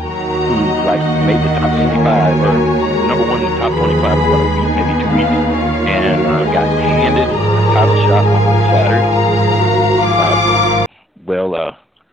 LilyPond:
<<
  \new Staff \with { instrumentName = "Violin section" } { \time 4/4 \key ees \minor \tempo 4 = 66 bes''4 ges''4 aes''4 bes''4 | ces'''4 aes''8 f''8 f''4 aes''4 | bes''4 aes''4 bes''4 d'''4 | }
  \new Staff \with { instrumentName = "Violin section" } { \time 4/4 \key ees \minor << { bes'8 ees''8 ees''4 des''2 | ces''4 ces''4 des''4 ees''4 | d''4 f''4 f''2 | } \\ { ges'4 ges'4 bes'4 bes'4 | aes'4 aes'4 des''4 ces''4 | bes'2. aes'8 bes'8 | } >> }
  \new Staff \with { instrumentName = "Viola section" } { \time 4/4 \key ees \minor << { ees'2 f'8 ges'4. | aes'4 ees'4 f'8 ges'8 aes'4~ | aes'2 aes'8 ges'8 f'4 | } \\ { ges4 bes8 bes4. aes8 ges8 | f8 aes8 ces'4 bes4 aes8 ges8 | f8 ees8 f2 f4 | } >> }
  \new Staff \with { instrumentName = "Cello section" } { \clef bass \time 4/4 \key ees \minor ees1 | ees1 | aes,1 | }
  \new Staff \with { instrumentName = "Double bass section" } { \clef bass \time 4/4 \key ees \minor ees,1 | ees,1 | aes,,1 | }
>>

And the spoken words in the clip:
who like made the top 25 or number one in the top 25 for what a week, maybe two weeks, and uh, got handed a title shot on a platter by well uh,